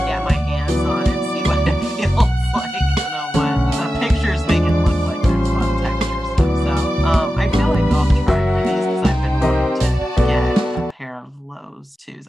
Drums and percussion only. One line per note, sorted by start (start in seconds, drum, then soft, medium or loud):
0.29 kick medium
0.29 closed hi-hat medium
0.29 muted conga soft
0.29 high conga soft
0.29 low conga medium
0.68 closed hi-hat medium
1.05 kick medium
1.05 closed hi-hat medium
1.05 high conga medium
1.44 cross-stick loud
1.44 closed hi-hat medium
1.44 muted conga soft
1.66 low conga medium
1.82 cross-stick soft
1.82 open hi-hat medium
1.82 muted conga soft
1.82 high conga medium
2.20 kick loud
2.20 closed hi-hat medium
2.56 closed hi-hat medium
2.56 muted conga soft
2.56 high conga medium
2.97 cross-stick loud
2.97 closed hi-hat medium
2.97 muted conga soft
3.34 closed hi-hat medium
3.34 muted conga soft
3.34 high conga soft
3.34 low conga medium
3.72 closed hi-hat medium
3.72 muted conga soft
4.10 kick medium
4.10 closed hi-hat medium
4.10 muted conga soft
4.10 high conga medium
4.48 cross-stick loud
4.48 closed hi-hat medium
4.48 muted conga soft
4.69 low conga medium
4.86 kick medium
4.86 cross-stick soft
4.86 open hi-hat medium
4.86 high conga medium
5.06 closed hi-hat soft
5.23 kick loud
5.23 closed hi-hat medium
5.23 muted conga soft
5.23 low conga medium
5.45 closed hi-hat medium
5.61 closed hi-hat medium
5.61 muted conga soft
5.61 high conga medium
5.84 cross-stick soft
6.01 cross-stick loud
6.01 closed hi-hat medium
6.01 muted conga soft
6.38 kick medium
6.38 closed hi-hat medium
6.38 muted conga soft
6.38 high conga soft
6.38 low conga medium
6.76 closed hi-hat medium
6.76 muted conga soft
7.14 kick medium
7.14 closed hi-hat medium
7.14 muted conga soft
7.14 high conga medium
7.53 cross-stick loud
7.53 closed hi-hat medium
7.53 muted conga soft
7.74 low conga medium
7.91 open hi-hat medium
7.91 muted conga soft
7.91 high conga medium
8.10 kick medium
8.28 kick loud
8.28 closed hi-hat medium
8.28 muted conga soft
8.28 low conga medium
8.65 closed hi-hat medium
8.65 muted conga soft
8.65 high conga medium
9.05 snare loud
9.05 closed hi-hat medium
9.42 closed hi-hat medium
9.42 low conga medium
9.80 closed hi-hat medium
9.80 muted conga soft
10.17 kick medium
10.17 closed hi-hat medium
10.17 high conga medium
10.56 snare loud
10.56 closed hi-hat medium
10.77 low conga medium